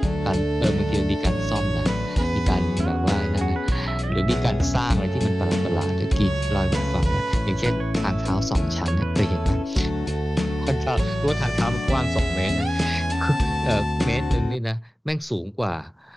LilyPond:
<<
  \new Staff \with { instrumentName = "Fiddle" } { \time 4/4 \key d \lydian \tempo 4 = 99 a'2 cis''4 b'8 b'8~ | b'8 r2. r8 | a'2 cis''4 b'8 b'8~ | b'8 r2. r8 |
a'2 cis''8 d''4 e''8~ | e''8. gis''8. a''2 r8 | }
  \new Staff \with { instrumentName = "Pedal steel guitar" } { \time 4/4 \key d \lydian r1 | r8 fis'8 b'8 fis'16 b'16 cis''16 e''16 e''4~ e''16 r16 | r1 | r8 b'16 cis''16 e''4. cis''16 b'16 a'8. r16 |
r1 | r1 | }
  \new Staff \with { instrumentName = "Steel-string acoustic guitar" } { \time 4/4 \key d \lydian <d fis a d' a'>8 <a d' a'>8 <d fis a d' a'>8 <a d' a'>8 <fis a d' a'>4 <d fis a d' a'>8 <b cis' gis'>8 | <e b cis' gis'>8 <b cis' gis'>8 <e b cis' gis'>8 <b cis' gis'>8 <e b cis' gis'>4 <e b cis' gis'>8 <b cis' gis'>8 | <fis, cis fis a cis' a'>8 <fis a cis' a'>8 <fis, cis fis a cis' a'>8 <fis a cis' a'>8 <fis a cis' a'>4 <fis, cis fis a cis' a'>8 <fis a cis' a'>8 | <a cis' e' b'>8 <cis' e' b'>8 <a cis' e' b'>8 <cis' e' b'>8 <a cis' e' b'>4 <a cis' e' b'>8 <cis' e' b'>8 |
<d fis a fis' a'>8 <a fis' a'>8 <d fis a fis' a'>8 <a fis' a'>8 <fis a fis' a'>4 <d fis a fis' a'>8 <b cis' gis'>8 | <e gis b cis' gis'>8 <b cis' gis'>8 <e gis b cis' gis'>8 <b cis'>8 <a c' fis' a'>4 <d a c' fis' a'>8 <c' fis' a'>8 | }
  \new Staff \with { instrumentName = "Fingered electric bass" } { \clef bass \time 4/4 \key d \lydian d,8 d,4. a,,4. e,8~ | e,8 e,4. b,,2 | fis,8 fis,4. cis,2 | a,,8 a,,4. e,2 |
d,8 d,4. a,,4. e,8~ | e,8 e,4. d,2 | }
  \new DrumStaff \with { instrumentName = "Drums" } \drummode { \time 4/4 <hh bd>8 hh8 <hh sn>8 hh8 <hh bd>8 hh8 <hh sn>8 <hh bd>8 | <hh bd>8 hh8 <hh sn>8 hh8 <hh bd>8 hh8 sn16 tommh16 toml16 tomfh16 | <hh bd>8 hh8 <hh sn>8 hh8 <hh bd>8 hh8 <hh sn>8 <hh bd>8 | <hh bd>8 hh8 <hh sn>8 hh8 <hh bd>8 hh8 <hh sn>8 <hh bd>8 |
<hh bd>8 hh8 <hh sn>8 hh8 <hh bd>8 hh8 <hh sn>8 <hh bd>8 | <hh bd>8 hh8 <hh sn>8 hh8 <hh bd>8 hh8 <hh sn>8 <hh bd>8 | }
>>